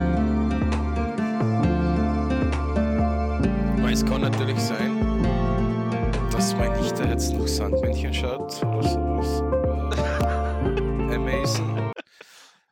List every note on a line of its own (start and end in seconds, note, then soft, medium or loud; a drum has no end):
0.00 0.58 D2 loud
0.00 1.57 D3 medium
0.00 0.14 F3 loud
0.00 1.59 C4 medium
0.00 1.62 F4 medium
0.00 3.40 A4 medium
0.00 3.39 F5 medium
0.00 3.40 C6 medium
0.00 3.39 D6 medium
0.05 cajon slap soft
0.13 0.48 A3 medium
0.13 cajon slap soft
0.20 cajon slap soft
0.28 cajon slap soft
0.50 0.68 C4 medium
0.50 cajon slap soft
0.61 1.05 D2 loud
0.72 cajon slap medium
0.72 cajon slap loud
0.95 1.13 A#3 medium
0.95 cajon slap soft
1.18 1.60 A3 medium
1.18 cajon slap soft
1.40 1.62 A2 loud
1.40 cajon slap soft
1.52 cajon slap soft
1.59 3.38 D3 medium
1.63 2.39 D2 loud
1.63 1.95 F3 medium
1.63 3.40 C4 medium
1.63 cajon slap soft
1.67 3.42 F4 medium
1.86 cajon slap soft
1.96 2.28 A3 medium
1.96 cajon slap soft
2.08 cajon slap soft
2.30 2.48 C4 medium
2.30 cajon slap soft
2.42 2.96 D2 loud
2.52 cajon slap medium
2.52 cajon slap loud
2.76 3.39 A3 medium
2.76 2.97 D5 medium
2.76 cajon slap soft
2.98 3.42 D2 loud
2.98 3.40 F5 medium
2.98 cajon slap soft
3.39 5.18 C#3 medium
3.43 4.19 A1 loud
3.43 3.75 G3 loud
3.43 5.20 A3 medium
3.43 7.01 G4 medium
3.43 5.22 E5 medium
3.43 5.22 A5 medium
3.43 5.22 C#6 medium
3.43 cajon slap soft
3.48 5.22 G4 medium
3.66 cajon slap soft
3.74 4.09 A3 medium
3.74 cajon slap soft
3.81 cajon slap soft
3.89 cajon slap soft
4.11 4.29 C#4 medium
4.11 cajon slap soft
4.22 4.66 A2 loud
4.33 cajon slap loud
4.56 4.74 A#3 medium
4.56 cajon slap soft
4.79 5.21 A3 medium
4.79 cajon slap soft
5.01 5.23 A1 loud
5.01 cajon slap soft
5.13 cajon slap soft
5.20 6.76 F3 medium
5.24 5.67 G1 loud
5.24 6.79 A#2 medium
5.24 5.56 F3 medium
5.24 7.02 F5 medium
5.24 7.03 A#5 medium
5.24 7.03 D6 medium
5.24 cajon slap soft
5.28 6.81 G4 medium
5.46 cajon slap soft
5.58 5.90 A3 medium
5.58 cajon slap soft
5.69 cajon slap soft
5.91 6.09 A#3 medium
5.91 cajon slap soft
6.03 6.35 G1 loud
6.13 cajon slap loud
6.20 cajon slap soft
6.31 cajon slap soft
6.37 7.00 G3 medium
6.37 6.58 F5 medium
6.37 cajon slap soft
6.59 6.81 G1 loud
6.59 7.01 D5 medium
6.59 cajon slap soft
6.80 7.03 F3 medium
6.80 7.04 A#3 medium
6.80 cajon slap soft
6.84 7.05 A4 medium
6.93 cajon slap soft
7.00 8.79 D3 medium
7.00 7.36 F4 loud
7.04 7.80 D2 loud
7.04 8.81 C4 medium
7.04 11.93 A4 medium
7.04 10.62 F5 medium
7.04 10.62 C6 medium
7.04 10.62 D6 medium
7.04 cajon slap soft
7.09 8.83 F4 medium
7.27 cajon slap soft
7.34 cajon slap soft
7.38 7.70 A4 medium
7.38 cajon slap soft
7.50 cajon slap soft
7.72 7.90 C5 medium
7.72 cajon slap soft
7.83 8.27 D2 loud
7.95 cajon slap soft
8.17 8.35 A#4 medium
8.17 cajon slap soft
8.40 8.82 A4 medium
8.40 cajon slap soft
8.62 8.84 A2 loud
8.62 cajon slap soft
8.74 cajon slap soft
8.81 10.59 D3 medium
8.85 9.61 D2 loud
8.85 10.62 C4 medium
8.85 9.17 F4 medium
8.85 cajon slap soft
8.89 10.64 F4 medium
9.07 cajon slap soft
9.18 9.50 A4 medium
9.18 cajon slap soft
9.30 cajon slap soft
9.52 9.70 C5 medium
9.52 cajon slap soft
9.64 10.18 D2 loud
9.75 cajon slap soft
9.98 10.61 A4 medium
9.98 10.19 D5 medium
9.98 cajon slap soft
10.20 10.63 D2 loud
10.20 10.62 F5 medium
10.20 cajon slap soft
10.43 cajon slap soft
10.61 11.93 C#3 medium
10.65 11.41 A1 loud
10.65 11.93 A3 medium
10.65 10.97 G4 loud
10.65 11.93 E5 medium
10.65 11.93 G5 medium
10.65 11.93 C#6 medium
10.65 cajon slap soft
10.69 11.93 G4 medium
10.88 cajon slap soft
10.95 11.31 A4 medium
10.95 cajon slap soft
11.03 cajon slap soft
11.11 cajon slap soft
11.33 11.51 C#5 medium
11.33 cajon slap soft
11.44 11.87 A2 loud
11.55 cajon slap medium
11.55 cajon slap loud
11.78 11.93 A#4 medium
11.78 cajon slap soft